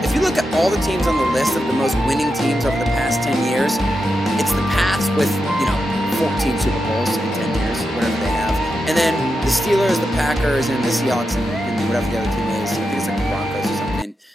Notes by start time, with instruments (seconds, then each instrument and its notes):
0.05 cello D#2, overdriven electric guitar D#3 G3 A#3 D#4 G4, kick, tambourine, crash
0.28 cello D#2, overdriven electric guitar D#4 G4, tambourine, crash
0.32 overdriven electric guitar A#3
0.51 cello D#2, distorted electric guitar D#3, overdriven electric guitar G3 A#3 D#4, snare, tambourine, crash
0.56 overdriven electric guitar G4
0.76 cello D#2, overdriven electric guitar A#3 D#4 G4, kick, tambourine, crash
0.81 flute A#5
1.00 cello D#2, overdriven electric guitar D#3 G3 A#3 D#4 G4, flute C6, kick, crash
1.23 cello D#2, overdriven electric guitar A#3 D#4 G4, crash
1.38 flute C6
1.45 cello D#2, distorted electric guitar D#3, overdriven electric guitar G3 A#3 D#4, snare, tambourine, crash
1.50 overdriven electric guitar G4, flute A#5
1.69 cello A2, overdriven electric guitar A#3 D#4 G4, tambourine, crash
1.83 flute G5
1.93 cello A#2, overdriven electric guitar A#2 D3 F3 A#3 D4 A#4, kick, tambourine, crash
1.97 flute A5
2.15 cello A#2, overdriven electric guitar F3 A#3 D4 A#4, tambourine, crash
2.32 flute G5
2.38 distorted electric guitar A#2, cello A#2, overdriven electric guitar F3 A#3, flute F5, snare, tambourine, crash
2.42 overdriven electric guitar D4 A#4
2.63 cello A#2, overdriven electric guitar F3 A#3 D4 A#4, flute F5, kick, tambourine, crash
2.85 overdriven electric guitar A#2 D3 F3 A#3 D4 A#4, cello A#2, kick, crash
3.09 cello A#2, overdriven electric guitar F3 A#3 D4 A#4, crash
3.31 distorted electric guitar A#2, cello A#2, overdriven electric guitar F3 A#3 D4 A#4, snare, tambourine, crash
3.36 flute G5
3.56 overdriven electric guitar F3 A#3 D4 A#4, cello G3, flute A5, tambourine, crash
3.79 overdriven electric guitar G2 D3 G3 A#3 D4 A#4, cello G2, kick, tambourine, crash
4.02 cello G2, distorted electric guitar D3, overdriven electric guitar G3 A#3 D4 A#4, flute A#5, tambourine, crash
4.25 distorted electric guitar G2 D3, cello G2, overdriven electric guitar G3 A#3 D4 A#4, flute A5, snare, tambourine, crash
4.50 cello G2, distorted electric guitar D3, overdriven electric guitar G3 A#3 D4 A#4, flute D6, kick, tambourine, crash
4.72 cello G2, overdriven electric guitar G2 D3 G3 A#3 D4, kick, crash
4.76 overdriven electric guitar A#4
4.95 cello G2, distorted electric guitar D3 G3, overdriven electric guitar A#3 D4 A#4, crash
4.99 overdriven electric guitar G3
5.19 distorted electric guitar G2 D3, cello G2, overdriven electric guitar G3 A#3, snare, tambourine, crash
5.23 overdriven electric guitar D4 A#4
5.43 distorted electric guitar D3 G3, cello F3, overdriven electric guitar A#3 D4 A#4, flute C6, tambourine, crash
5.47 overdriven electric guitar G3
5.67 cello G2, overdriven electric guitar G2 D3 G3 A#3 D4 A#4, kick, tambourine, crash
5.71 flute A#5
5.88 distorted electric guitar D3 G3, overdriven electric guitar A#4, crash
5.92 cello G2, overdriven electric guitar G3 A#3 D4, tambourine
6.12 distorted electric guitar G2 D3, overdriven electric guitar G3 A#3 D4, snare, tambourine, crash
6.17 cello G2, overdriven electric guitar A#4
6.36 cello G2, distorted electric guitar D3 G3, overdriven electric guitar A#3 D4 A#4, flute G5, kick, tambourine, crash
6.41 overdriven electric guitar G3
6.60 cello G2, overdriven electric guitar G2 D3 G3 A#3 D4 A#4, flute A5, kick, crash
6.85 cello G2, distorted electric guitar D3, overdriven electric guitar G3 A#3 D4 A#4, crash
7.07 distorted electric guitar G2 D3, cello G2, overdriven electric guitar G3 A#3 D4 A#4, snare, tambourine, crash
7.31 distorted electric guitar D3, cello F3, overdriven electric guitar G3 A#3 D4 A#4, tambourine, crash
7.54 cello D#2, overdriven electric guitar D#3 G3 A#3 D#4 G4, kick, tambourine, crash
7.77 cello D#2, overdriven electric guitar A#3 D#4 G4, tambourine, crash
8.01 cello D#2, distorted electric guitar D#3, overdriven electric guitar G3 A#3 D#4 G4, snare, tambourine, crash
8.25 cello D#2, overdriven electric guitar A#3 D#4 G4, flute A5, kick, tambourine, crash
8.47 cello D#2, overdriven electric guitar D#3 G3 A#3 D#4 G4, flute A#5, kick, crash
8.70 cello D#2, overdriven electric guitar A#3 D#4 G4, crash
8.87 flute A#5
8.94 cello D#2, distorted electric guitar D#3, overdriven electric guitar G3 A#3 D#4 G4, snare, tambourine, crash
8.98 flute A5
9.18 cello C3, overdriven electric guitar A#3 D#4 G4, tambourine, crash
9.23 flute A#5
9.41 overdriven electric guitar A#2 D3 F3 A#3 D4 A#4, cello A#2, kick, tambourine, crash
9.64 cello A#2, overdriven electric guitar F3 A#3 D4 A#4, tambourine, crash
9.89 distorted electric guitar A#2, cello A#2, overdriven electric guitar F3 A#3 D4 A#4, snare, tambourine, crash
10.12 cello A#2, overdriven electric guitar F3 A#3 D4 A#4, kick, tambourine, crash
10.36 overdriven electric guitar A#2 D3 F3 A#3 D4 A#4, cello A#2, kick, tambourine, crash
10.59 cello A#2, overdriven electric guitar F3 A#3 D4 A#4, tambourine, crash
10.81 distorted electric guitar A#2, cello A#2, overdriven electric guitar F3 A#3 D4 A#4, snare, tambourine, crash
11.06 cello F#2, overdriven electric guitar F3 A#3 D4 A#4, clean electric guitar A3, tambourine, crash
11.29 overdriven electric guitar G2 D3 G3 A#3 D4 A#4, cello G2, kick, open hi-hat
11.34 flute D5
11.46 flute F5
11.54 distorted electric guitar D3, overdriven electric guitar G3 A#3 D4 A#4
11.77 distorted electric guitar G2 D3, cello G2, overdriven electric guitar G3 A#3 D4 A#4, flute G5, snare, open hi-hat
12.01 cello F2, distorted electric guitar G2 D3 G3, kick
12.15 flute G5
12.25 cello G2, distorted electric guitar G2 D3 G3 A#3, clean electric guitar D4, flute A5, kick, open hi-hat
12.48 cello G2, distorted electric guitar D3, overdriven electric guitar G3 A#3 D4 A#4
12.64 flute F5
12.70 overdriven electric guitar G2 D3 G3 A#3 D4 A#4, cello G2, snare, open hi-hat
12.74 flute G5
12.94 cello F2, overdriven electric guitar G3 A#3 D4 A#4
12.98 distorted electric guitar D3
13.09 flute F5
13.17 overdriven electric guitar G2 D3 G3 A#3 D4 A#4, cello G2, flute G5, kick, open hi-hat
13.41 distorted electric guitar D3, overdriven electric guitar G3 A#3 D4 A#4
13.63 distorted electric guitar G2 D3, cello G2, overdriven electric guitar G3 A#3 D4 A#4, flute A5, snare, open hi-hat
13.87 cello F2, distorted electric guitar G2 D3 G3, kick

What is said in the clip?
If you look at all the teams on the list of the most winning teams over the past 10 years, it's the Pats with, you know, 14 Super Bowls in 10 years or whatever they have. And then the Steelers, the Packers, and the Seahawks, and, and whatever the other team is. I think it's like the Broncos or something.